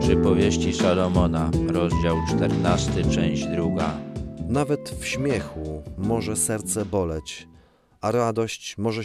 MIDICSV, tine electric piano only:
0, 0, Header, 1, 2, 480
1, 0, Start_track
1, 0, Tempo, 750000
1, 22, Time_signature, 4, 2, 24, 8
1, 5750, End_track
2, 0, Start_track
2, 0, Title_t, "Tine electric piano"
2, 0, Program_c, 0, 4
2, 0, Control_c, 0, 64, 127
2, 0, Note_on_c, 0, 52, 70
2, 8, Note_on_c, 0, 59, 68
2, 20, Note_on_c, 0, 62, 66
2, 30, Note_on_c, 0, 66, 61
2, 31, Control_c, 0, 64, 0
2, 43, Note_on_c, 0, 67, 63
2, 53, Note_on_c, 0, 69, 86
2, 140, Control_c, 0, 64, 127
2, 1230, Note_on_c, 0, 83, 76
2, 1349, Note_off_c, 0, 83, 0
2, 1362, Note_on_c, 0, 81, 70
2, 1424, Note_off_c, 0, 52, 0
2, 1430, Note_off_c, 0, 59, 0
2, 1436, Note_off_c, 0, 62, 0
2, 1441, Note_off_c, 0, 66, 0
2, 1447, Note_off_c, 0, 67, 0
2, 1452, Note_off_c, 0, 69, 0
2, 1456, Note_on_c, 0, 45, 79
2, 1459, Note_off_c, 0, 81, 0
2, 1463, Note_on_c, 0, 52, 75
2, 1469, Note_on_c, 0, 79, 81
2, 1470, Note_on_c, 0, 58, 64
2, 1472, Control_c, 0, 64, 0
2, 1477, Note_on_c, 0, 67, 73
2, 1482, Note_on_c, 0, 70, 86
2, 1509, Note_on_c, 0, 61, 76
2, 1512, Note_off_c, 0, 58, 0
2, 1578, Control_c, 0, 64, 127
2, 1689, Note_off_c, 0, 79, 0
2, 1707, Note_on_c, 0, 76, 69
2, 1918, Note_on_c, 0, 50, 76
2, 1928, Note_off_c, 0, 76, 0
2, 1931, Note_on_c, 0, 57, 71
2, 1939, Note_off_c, 0, 45, 0
2, 1939, Note_on_c, 0, 60, 72
2, 1943, Note_off_c, 0, 52, 0
2, 1950, Note_off_c, 0, 67, 0
2, 1950, Control_c, 0, 64, 0
2, 1950, Note_on_c, 0, 64, 71
2, 1952, Note_off_c, 0, 70, 0
2, 1960, Note_on_c, 0, 66, 67
2, 1966, Note_off_c, 0, 61, 0
2, 1971, Note_on_c, 0, 72, 78
2, 2080, Control_c, 0, 64, 127
2, 3825, Note_off_c, 0, 50, 0
2, 3831, Note_off_c, 0, 57, 0
2, 3835, Note_off_c, 0, 60, 0
2, 3839, Note_on_c, 0, 52, 69
2, 3841, Note_off_c, 0, 64, 0
2, 3846, Note_off_c, 0, 66, 0
2, 3848, Note_on_c, 0, 59, 68
2, 3851, Note_off_c, 0, 72, 0
2, 3859, Note_on_c, 0, 62, 61
2, 3869, Note_on_c, 0, 78, 62
2, 3872, Control_c, 0, 64, 0
2, 3881, Note_on_c, 0, 67, 61
2, 3893, Note_on_c, 0, 69, 73
2, 3969, Control_c, 0, 64, 127
2, 4586, Note_on_c, 0, 83, 64
2, 4707, Note_off_c, 0, 83, 0
2, 4722, Note_on_c, 0, 79, 52
2, 4819, Note_off_c, 0, 79, 0
2, 4829, Note_on_c, 0, 79, 58
2, 5049, Note_off_c, 0, 79, 0
2, 5067, Note_off_c, 0, 78, 0
2, 5075, Note_on_c, 0, 78, 60
2, 5192, Note_off_c, 0, 78, 0
2, 5201, Note_on_c, 0, 78, 60
2, 5265, Note_off_c, 0, 52, 0
2, 5270, Note_off_c, 0, 59, 0
2, 5275, Note_off_c, 0, 62, 0
2, 5286, Note_off_c, 0, 67, 0
2, 5292, Note_off_c, 0, 69, 0
2, 5295, Note_on_c, 0, 45, 65
2, 5298, Note_off_c, 0, 78, 0
2, 5300, Note_on_c, 0, 52, 57
2, 5307, Note_on_c, 0, 79, 54
2, 5309, Note_on_c, 0, 60, 46
2, 5311, Control_c, 0, 64, 0
2, 5314, Note_on_c, 0, 67, 53
2, 5321, Note_on_c, 0, 70, 74
2, 5348, Note_on_c, 0, 61, 55
2, 5351, Note_off_c, 0, 60, 0
2, 5428, Note_off_c, 0, 79, 0
2, 5442, Note_on_c, 0, 76, 55
2, 5443, Control_c, 0, 64, 127
2, 5539, Note_off_c, 0, 76, 0
2, 5552, Note_on_c, 0, 73, 51
2, 5750, Note_off_c, 0, 45, 0
2, 5750, Note_off_c, 0, 52, 0
2, 5750, Note_off_c, 0, 61, 0
2, 5750, Note_off_c, 0, 67, 0
2, 5750, Note_off_c, 0, 70, 0
2, 5750, Note_off_c, 0, 73, 0
2, 5750, End_track
0, 0, End_of_file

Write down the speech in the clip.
Przypowieści Salomona, rozdział 14, część druga. Nawet w śmiechu może serce boleć, a radość może